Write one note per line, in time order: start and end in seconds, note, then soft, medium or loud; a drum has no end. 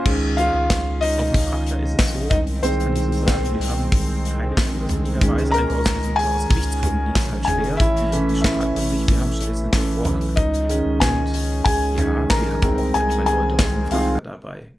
0.05 0.50 C#2 loud
0.05 7.75 D#3 medium
0.05 0.48 D#3 medium
0.05 7.75 G#3 medium
0.05 0.49 G#3 medium
0.05 2.29 C#4 medium
0.05 0.49 C#4 medium
0.05 kick loud
0.05 crash medium
0.37 0.99 F4 medium
0.37 1.04 F5 loud
0.37 hi-hat pedal medium
0.37 open hi-hat medium
0.54 0.69 C#2 medium
0.70 1.31 C#2 loud
0.70 kick loud
0.70 snare loud
0.70 clap medium
0.70 hi-hat pedal medium
0.70 open hi-hat medium
1.01 2.28 D#4 medium
1.01 2.28 D#5 loud
1.01 hi-hat pedal medium
1.01 open hi-hat medium
1.34 1.95 C#2 loud
1.34 kick loud
1.34 hi-hat pedal medium
1.34 open hi-hat medium
1.67 hi-hat pedal medium
1.67 open hi-hat medium
1.99 2.29 A#1 medium
1.99 kick loud
1.99 snare loud
1.99 clap medium
1.99 hi-hat pedal medium
1.99 open hi-hat loud
2.30 2.61 C2 medium
2.30 5.18 C4 medium
2.30 2.39 D#4 medium
2.30 2.37 D#5 medium
2.30 kick loud
2.30 floor tom medium
2.30 hi-hat pedal medium
2.30 open hi-hat medium
2.47 open hi-hat medium
2.63 3.56 C2 loud
2.63 3.56 D#3 medium
2.63 3.56 G#3 medium
2.63 3.24 C4 medium
2.63 3.25 C5 medium
2.63 hi-hat pedal medium
2.63 open hi-hat medium
2.80 hi-hat pedal medium
2.96 hi-hat pedal medium
2.96 open hi-hat medium
3.12 open hi-hat soft
3.26 4.53 C4 medium
3.26 4.52 C5 medium
3.26 kick loud
3.26 snare loud
3.26 clap medium
3.26 hi-hat pedal medium
3.26 open hi-hat medium
3.45 hi-hat pedal medium
3.60 3.90 C2 loud
3.60 hi-hat pedal medium
3.60 open hi-hat medium
3.92 4.53 C2 loud
3.92 kick loud
3.92 hi-hat pedal medium
3.92 open hi-hat medium
4.25 hi-hat pedal medium
4.25 open hi-hat medium
4.57 4.87 A#1 loud
4.57 kick loud
4.57 snare loud
4.57 clap medium
4.57 hi-hat pedal medium
4.57 open hi-hat loud
4.88 5.19 C2 medium
4.88 floor tom medium
4.88 hi-hat pedal medium
4.88 open hi-hat medium
5.05 open hi-hat soft
5.21 5.66 C#2 loud
5.21 7.75 D#3 medium
5.21 7.75 G#3 soft
5.21 10.33 C#4 medium
5.21 7.75 C#4 medium
5.21 kick loud
5.21 hi-hat pedal medium
5.21 open hi-hat medium
5.38 hi-hat pedal medium
5.51 6.14 A#4 medium
5.51 6.19 A#5 loud
5.51 hi-hat pedal medium
5.51 open hi-hat medium
5.70 5.85 C#2 medium
5.70 open hi-hat soft
5.86 6.46 C#2 medium
5.86 kick loud
5.86 snare loud
5.86 clap medium
5.86 hi-hat pedal medium
5.86 open hi-hat medium
6.03 hi-hat pedal medium
6.16 7.43 G#4 medium
6.16 7.43 G#5 loud
6.16 hi-hat pedal medium
6.16 open hi-hat medium
6.50 7.11 C#2 loud
6.50 kick loud
6.50 hi-hat pedal medium
6.50 open hi-hat medium
6.83 floor tom medium
6.83 hi-hat pedal medium
6.83 open hi-hat medium
7.15 7.45 A#1 loud
7.15 kick loud
7.15 snare loud
7.15 clap medium
7.15 hi-hat pedal medium
7.15 open hi-hat medium
7.45 7.77 F#1 medium
7.45 7.79 G#5 loud
7.45 floor tom medium
7.45 hi-hat pedal medium
7.45 open hi-hat medium
7.49 7.78 G#4 medium
7.64 open hi-hat medium
7.77 8.72 A1 loud
7.77 10.34 E3 medium
7.77 10.35 A3 medium
7.77 8.40 E5 medium
7.77 kick loud
7.77 hi-hat pedal medium
7.77 open hi-hat medium
7.81 8.41 E4 medium
7.96 hi-hat pedal medium
8.12 9.71 E3 medium
8.12 9.71 A3 soft
8.12 9.72 C#4 medium
8.12 hi-hat pedal medium
8.12 open hi-hat medium
8.29 open hi-hat soft
8.41 9.69 E4 medium
8.41 9.67 E5 medium
8.41 kick loud
8.41 snare loud
8.41 clap medium
8.41 hi-hat pedal medium
8.41 open hi-hat medium
8.61 hi-hat pedal medium
8.76 9.06 A1 medium
8.76 hi-hat pedal medium
8.76 open hi-hat medium
9.08 9.69 A1 loud
9.08 kick loud
9.08 hi-hat pedal medium
9.08 open hi-hat medium
9.41 hi-hat pedal medium
9.41 open hi-hat medium
9.73 10.03 A1 medium
9.73 10.02 E3 soft
9.73 10.02 A3 soft
9.73 10.02 C#4 medium
9.73 kick loud
9.73 snare loud
9.73 clap medium
9.73 hi-hat pedal medium
9.73 open hi-hat loud
10.05 10.39 B1 medium
10.05 floor tom medium
10.05 hi-hat pedal medium
10.05 open hi-hat medium
10.21 open hi-hat medium
10.36 10.82 C#2 loud
10.36 14.19 D#3 medium
10.36 14.19 G#3 medium
10.36 12.60 C#4 medium
10.36 10.98 D#4 medium
10.36 11.03 D#5 medium
10.36 kick loud
10.36 hi-hat pedal medium
10.36 open hi-hat medium
10.53 hi-hat pedal medium
10.69 11.12 D#3 medium
10.69 11.12 G#3 medium
10.69 11.13 C#4 medium
10.69 hi-hat pedal medium
10.69 open hi-hat medium
10.86 11.00 C#2 medium
11.00 11.62 C#2 loud
11.00 11.62 G#4 medium
11.00 11.63 G#5 medium
11.00 kick loud
11.00 snare loud
11.00 clap medium
11.00 hi-hat pedal medium
11.00 open hi-hat medium
11.34 hi-hat pedal medium
11.34 open hi-hat medium
11.64 12.26 C#2 loud
11.64 12.27 G#4 medium
11.64 12.32 G#5 loud
11.64 kick loud
11.64 hi-hat pedal medium
11.64 open hi-hat medium
11.98 12.27 D#3 medium
11.98 12.27 G#3 soft
11.98 12.27 C#4 medium
11.98 floor tom medium
11.98 hi-hat pedal medium
11.98 open hi-hat medium
12.30 12.60 A#1 loud
12.30 12.91 A#4 medium
12.30 12.97 A#5 loud
12.30 kick loud
12.30 snare loud
12.30 clap medium
12.30 hi-hat pedal medium
12.30 open hi-hat loud
12.62 12.92 C2 loud
12.62 13.55 D#3 medium
12.62 13.55 G#3 medium
12.62 14.19 C4 medium
12.62 13.56 C4 medium
12.62 kick loud
12.62 floor tom medium
12.62 hi-hat pedal medium
12.62 open hi-hat medium
12.78 open hi-hat medium
12.94 13.87 C2 loud
12.94 13.25 G#4 medium
12.94 13.25 G#5 loud
12.94 hi-hat pedal medium
12.94 open hi-hat medium
13.10 hi-hat pedal medium
13.26 13.88 G#4 medium
13.26 13.93 G#5 loud
13.26 hi-hat pedal medium
13.26 open hi-hat medium
13.59 kick loud
13.59 snare loud
13.59 clap medium
13.59 hi-hat pedal medium
13.59 open hi-hat medium
13.91 14.19 C2 medium
13.91 14.19 D#3 medium
13.91 14.19 G#3 soft
13.91 14.19 C4 medium
13.91 14.00 F4 medium
13.91 13.99 F5 medium
13.91 hi-hat pedal medium
13.91 open hi-hat medium